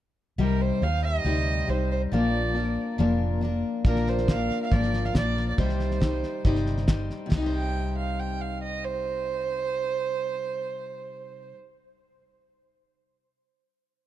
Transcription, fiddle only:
0.41 0.63 A#4 medium
0.61 0.85 C5 medium
0.83 1.04 F5 loud
1.04 1.71 D#5 loud
1.70 1.91 C5 medium
1.92 2.01 C5 medium
2.13 2.95 D5 medium
3.87 4.11 A#4 medium
4.09 4.32 C5 medium
4.31 4.62 F5 loud
4.63 4.74 F5 medium
4.72 5.07 D5 medium
5.05 5.16 F5 medium
5.17 5.47 D5 medium
5.49 5.58 D5 medium
5.61 6.86 C5 medium
7.55 7.97 G5 medium
7.98 8.21 F5 medium
8.20 8.42 G5 medium
8.41 8.62 F5 medium
8.63 8.86 D#5 medium
8.85 11.56 C5 loud

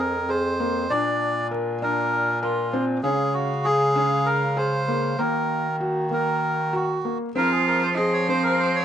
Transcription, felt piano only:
0.00 0.14 C4 medium
0.29 0.52 G#4 medium
0.60 0.83 A#3 medium
0.90 1.36 D4 medium
1.51 1.74 A#4 medium
1.82 2.28 D4 medium
2.43 2.65 A#4 medium
2.73 2.96 C4 medium
3.04 3.49 C#4 loud
3.65 3.88 G#4 medium
3.96 4.42 C#4 medium
4.57 4.80 G#4 medium
4.88 5.11 A#3 medium
5.19 5.65 A#3 medium
5.80 6.04 F#4 medium
6.11 6.58 A#3 medium
6.73 6.96 F#4 medium
7.05 7.28 A#3 medium
7.36 7.82 C4 medium
7.98 8.21 G#4 medium
8.29 8.75 C4 medium

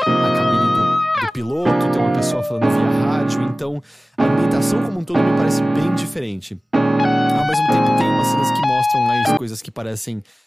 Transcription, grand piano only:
0.06 0.89 C3 medium
0.06 0.90 F3 medium
0.06 0.90 A#3 medium
0.06 0.90 D#4 medium
1.65 2.27 C3 medium
1.65 2.27 F3 medium
1.65 2.27 A#3 medium
1.65 2.27 D4 medium
1.65 1.96 G#5 medium
1.99 2.15 F5 medium
2.17 2.29 D#5 medium
2.31 2.60 D5 medium
2.61 3.44 A#2 medium
2.61 3.44 D#3 medium
2.61 3.44 G#3 medium
2.61 3.44 C#4 medium
4.18 4.80 A#2 medium
4.18 4.81 D#3 medium
4.18 4.81 G#3 medium
4.18 4.81 C#4 medium
5.14 5.97 A#2 medium
5.14 5.97 D#3 medium
5.14 5.97 G#3 medium
5.14 5.97 C#4 medium
6.73 7.34 A#2 medium
6.73 7.34 D#3 medium
6.73 7.34 G#3 medium
6.73 7.35 C#4 medium
7.68 8.50 A#2 medium
7.68 8.51 D#3 medium
7.68 8.51 G#3 medium
7.68 8.51 C4 medium
9.27 9.37 A#2 medium
9.27 9.37 D#3 medium
9.27 9.37 G#3 medium
9.27 9.37 D4 medium

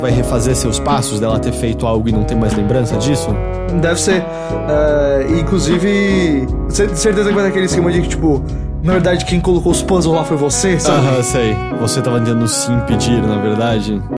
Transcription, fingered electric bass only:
0.09 0.85 C#2 loud
1.29 2.05 C#2 loud
2.10 2.71 B1 medium
2.90 4.06 F#1 loud
4.50 5.26 A1 medium
5.30 5.66 A1 medium
6.10 6.85 C#2 medium
7.70 8.06 D#2 medium
8.10 8.46 D#2 loud
8.50 8.86 C#2 medium
8.89 9.26 B1 medium
9.28 9.65 C2 medium
9.69 10.06 C#2 loud
10.49 10.86 G#1 medium
11.29 11.66 B1 medium
12.75 12.88 C2 medium
12.89 13.26 C#2 loud
13.69 14.06 G#1 medium

